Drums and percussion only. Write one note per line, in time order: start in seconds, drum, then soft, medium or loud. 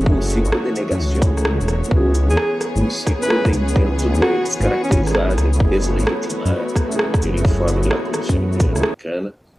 0.06 kick loud
0.30 cabasa medium
0.45 shaker medium
0.52 cross-stick loud
0.76 cabasa medium
0.91 shaker medium
1.15 shaker soft
1.22 kick loud
1.22 cabasa medium
1.37 cross-stick soft
1.37 shaker medium
1.45 cross-stick loud
1.61 shaker soft
1.68 cross-stick medium
1.68 cabasa medium
1.84 shaker medium
1.91 kick loud
2.15 cabasa medium
2.30 shaker medium
2.37 cross-stick loud
2.61 cross-stick medium
2.61 cabasa medium
2.76 shaker medium
2.99 shaker soft
3.07 kick medium
3.07 cross-stick soft
3.07 cabasa medium
3.22 shaker medium
3.30 cross-stick loud
3.45 kick loud
3.45 cross-stick soft
3.45 shaker soft
3.53 cabasa medium
3.68 shaker medium
3.76 kick loud
3.99 cabasa medium
4.15 shaker medium
4.22 cross-stick loud
4.46 cabasa medium
4.61 shaker medium
4.84 shaker soft
4.91 kick loud
4.91 cabasa medium
5.07 cross-stick soft
5.07 shaker medium
5.15 cross-stick loud
5.30 shaker soft
5.38 cross-stick medium
5.38 cabasa medium
5.53 shaker medium
5.60 kick loud
5.84 cabasa medium
5.99 shaker medium
6.07 cross-stick loud
6.30 cabasa medium
6.46 shaker medium
6.68 shaker soft
6.76 kick medium
6.76 cross-stick medium
6.76 cabasa medium
6.92 shaker medium
6.99 cross-stick loud
7.14 kick loud
7.14 cross-stick medium
7.14 shaker soft
7.22 cabasa medium
7.37 shaker medium
7.45 kick loud
7.68 cabasa medium
7.68 shaker soft
7.83 shaker medium
7.91 cross-stick loud
8.14 cross-stick medium
8.14 cabasa medium
8.29 kick medium
8.29 shaker medium
8.52 shaker soft
8.60 kick loud
8.60 cabasa medium
8.76 cross-stick soft
8.76 shaker medium
8.83 cross-stick loud